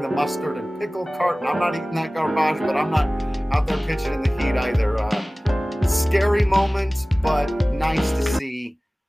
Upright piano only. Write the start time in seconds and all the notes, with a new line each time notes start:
Already playing: G#3 C4 D4 F4 G#4 C5 D5 F5
0.00 G4 A#4
0.10 F#3 C4 D4 E4 G#4
0.20 A4
1.06 D5 F#5
1.19 B4 D5
1.42 A4 C5
1.53 G3 A#3 D4 F4
1.57 A#4
2.24 G#3 C4 D#4 E4 A#4
2.60 G#3 C4 D#4 E4 F#4
2.96 G#3 C4 D#4 F4 G4
3.69 F4 G#4
3.91 G4 A#4
4.05 G#4 C5
4.27 F4 G#4
4.38 G#3 C4 C#4 F4 A#4
4.46 D4
5.45 G#3 C4 D4 F4 C5
5.81 F#3 C4 D4 E4 G#4
5.91 A4
7.24 G3 A#3 D4 F4 A#4
7.95 G#3 C4 D#4 E4 A#4
8.32 G#3 C4 D#4 E4 C5